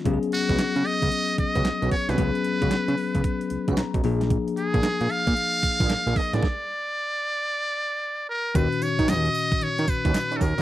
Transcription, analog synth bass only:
X:1
M:4/4
L:1/16
Q:"Swing 16ths" 1/4=113
K:Dbmix
V:1 name="Analog synth bass" clef=bass
D,, z2 D,, D, D, z D,, z2 D,, D,, C,, C,, z =C,, | D,, z2 D,, D, D, z D,, z2 D,, D,, C,, C,, B,,,2- | B,,, z2 B,,, B,, B,, z B,, z2 B,,, B,,, B,,, B,,, z =A,,, | z16 |
E,, z E, E, E,,2 z2 E, E, z E,, z2 E,, z |]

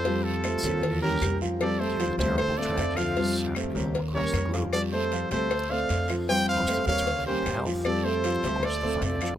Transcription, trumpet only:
X:1
M:4/4
L:1/8
Q:1/4=154
K:F
V:1 name="Trumpet"
c A4 B2 z | d c2 c c d2 f- | f z4 _d2 z | d c2 c2 f2 z |
g f2 f2 c2 z | d c3 d2 d2 |]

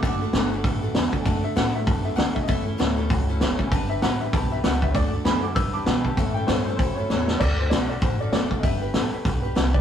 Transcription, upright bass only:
X:1
M:4/4
L:1/8
Q:"Swing" 1/4=195
K:D
V:1 name="Upright bass" clef=bass
F,,,2 G,,,2 A,,,2 E,, z | F,,2 A,,2 F,,2 =F,,2 | E,,2 D,,2 C,,2 F,,,2 | G,,,2 A,,,2 B,,,2 C,,2 |
D,,2 F,,2 G,,2 B,,2 | A,,2 G,,2 F,,2 E,,2 | D,,2 B,,,2 A,,,2 F,,,2 | G,,,2 A,,, z B,,,2 =C,,2 |]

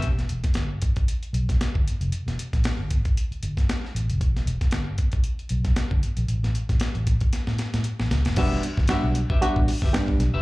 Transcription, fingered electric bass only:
X:1
M:4/4
L:1/16
Q:"Swing 16ths" 1/4=115
K:Em
V:1 name="Fingered electric bass" clef=bass
E,,,2 E,,, z G,,,2 z4 B,,,2 z G,,, z =F,,, | z E,,, z A,,, z G,,,2 z3 G,,, z3 A,,, =F,,, | E,,,2 E,,, z G,,,2 z4 B,,,2 z G,,, z ^A,,, | A,,, A,,, z A,,, z A,,,2 z2 A,, z A,, z A,,, ^C,, =F,,, |
E,,,2 z G,,, z B,,,2 z2 A,,, z G,,, z2 B,,, =F,,, |]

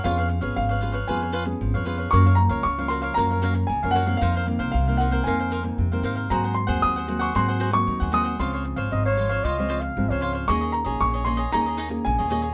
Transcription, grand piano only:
X:1
M:4/4
L:1/16
Q:1/4=115
K:Db
V:1 name="Grand piano"
f4 f4 a4 z4 | d'2 b2 d'2 c'2 b4 a2 g2 | f4 f2 g2 a4 z4 | b2 c'2 e'3 d' c'3 d'3 e'2 |
c'8 z8 | d'2 b2 d'2 c'2 b4 a4 |]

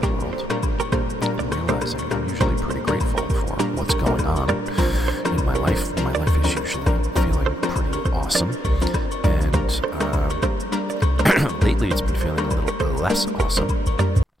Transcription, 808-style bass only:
X:1
M:4/4
L:1/16
Q:"Swing 16ths" 1/4=101
K:Gm
V:1 name="808-style bass" clef=bass
z16 | z16 | B,,,3 z6 z D,,2 z2 A,,,2 | B,,,3 z6 z C,,2 z2 B,,,2- |
B,,,3 z6 z C,,2 z2 A,,,2 | B,,,3 z6 z F,,,2 z G,,, z A,,, |]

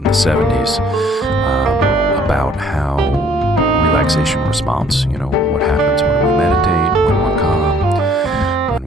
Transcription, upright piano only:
X:1
M:4/4
L:1/8
Q:"Swing" 1/4=137
K:Gm
V:1 name="Upright piano"
[B,DGA] [B,DGA]3 z4 | [DEGc] [E,DGd]3 z4 | [CEAc] [B,CEAe]3 z4 | [A,DGA] [A,DGA]3 [A,D^FA]3 z |
[B,DGA] [B,DGA]3 z4 |]
V:2 name="Upright piano" clef=bass
G,,3 z4 z | G,,3 z4 z | A,,3 z4 z | D,3 z D,3 z |
G,,3 z4 z |]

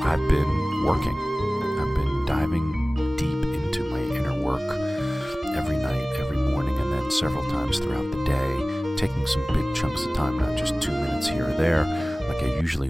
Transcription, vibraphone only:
X:1
M:7/4
L:1/8
Q:1/4=133
K:Cm
V:1 name="Vibraphone"
G2 B E2 G A G2 F E2 B, E | E2 F E2 D F E2 F E2 B B | E2 F E2 D F E2 F E2 B B | E2 F E2 D F E2 F E2 B B |]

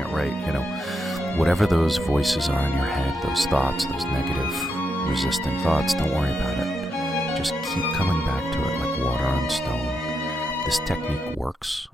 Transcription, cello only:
X:1
M:3/4
L:1/8
Q:1/4=79
K:C#mix
V:1 name="Cello" clef=bass
F,,2 F,,2 F,,2 | E,,2 E,,2 E,,2 | F,,2 F,,2 F,,2 | =E,,2 E,,2 E,,2 |
D,,2 D,,2 D,,2 |]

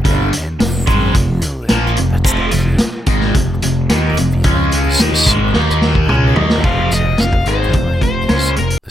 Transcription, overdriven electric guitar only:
X:1
M:4/4
L:1/8
Q:1/4=109
K:Fm
V:1 name="Overdriven electric guitar" clef=bass
[G,,=D,G,] z [F,,C,] [A,,E,A,] [F,,C,] z [B,,F,B,] [F,,C,] | [F,,C,F,] [F,,C,] z [A,,E,A,] [F,,C,] [F,,C,] [E,B,E] [F,,C,] | [D,A,D]2 [E,B,E] [A,,E,A,] [E,B,E]2 [D,A,D] [E,B,E] | [F,,C,F,] [F,,C,] [F,,C,] [A,,E,A,] [F,,C,] [F,,C,] [D,A,D] [F,,C,] |]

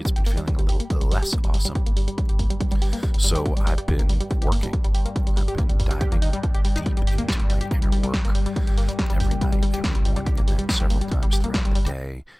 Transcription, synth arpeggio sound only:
X:1
M:4/4
L:1/16
Q:1/4=141
K:Gm
V:1 name="Synth arpeggio sound" clef=bass
G, G B, G, G, G, G B, G, G, G, G B, G, G, G, | G B, G, G, G, G B, G, G, G, G B, G, G, G, G | B, G, G, G, G B, G, G, G, G B, G, G, G, G B, | G, G, G, G B, G, G, G, G B, E G, F, G G, E |
G, G, G B, G, G, G, G B, G, G, G, G B, G, G, | G, G B, G, G, G, G B, G, G, G, G B, G, G, G, | G B, G, G, G, G B, G, G, G, G B, G, G, G, G |]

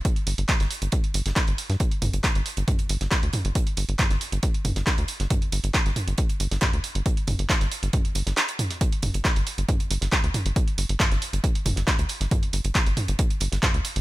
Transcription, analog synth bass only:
X:1
M:4/4
L:1/16
Q:1/4=137
K:Cdor
V:1 name="Analog synth bass" clef=bass
z2 G,,, G,,, z G,,, z G,,, z2 G,,, G,,, z G,,, z G,, | z2 G,,, G,,, z G,,, z G,,, z2 G,,, G,,, z D,, z G,,, | z2 G,,, G,,, z G,,, z G,,, z2 G,,, G,,, z D,, z G,,, | z2 G,,, G,,, z G,,, z G,,, z2 G,,, G,,, z D,, z G,,, |
z2 G,,, G,,, z G,,, z G,,, z2 G,,, G,,, z4 | z2 G,,, G,,, z G,,, z G,,, z2 G,,, G,,, z D,, z G,,, | z2 G,,, G,,, z G,,, z G,,, z2 G,,, G,,, z D,, z G,,, | z2 G,,, G,,, z G,,, z G,,, z2 G,,, G,,, z D,, z G,,, |]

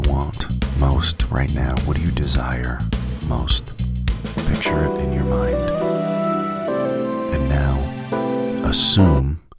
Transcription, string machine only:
X:1
M:4/4
L:1/8
Q:"Swing 16ths" 1/4=104
K:Em
V:1 name="String machine"
z8 | z8 | [E,G,DF]6- [E,G,DF] [C,A,G]- | [C,A,G]6- [C,A,G] [D,,E,CF] |]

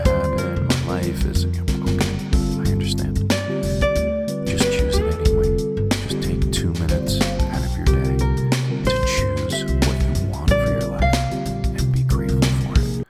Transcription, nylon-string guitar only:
X:1
M:4/4
L:1/16
Q:"Swing 16ths" 1/4=92
K:Cm
V:1 name="Nylon-string guitar"
c2 B12 z2 | z4 d3 d4- d =B2 =A2- | =A12- A2 z2 | G2 B4 c4 =e6 |
d3 f8- f3 z2 |]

